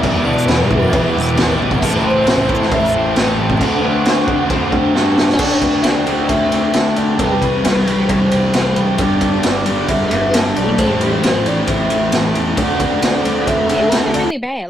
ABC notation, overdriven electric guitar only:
X:1
M:4/4
L:1/8
Q:1/4=134
K:Dmix
V:1 name="Overdriven electric guitar"
[E,,B,,E,G,B,E] [E,G,B,E] [E,G,B,E] [E,G,B,E]3 [E,G,B,E] [E,G,B,E] | [A,,E,A,CE] [A,CE] [E,A,CE] [A,CE]3 [E,A,CE] [A,CE] | [D,A,CF] [A,CF] [D,A,CF] [A,CF]3 [D,A,CF] [A,CF] | [D,A,CF]8 |
[C,E,G,CG]8 | [G,,D,G,B,DG]8 | [A,,E,A,CE]8 | [D,A,CF]8 |]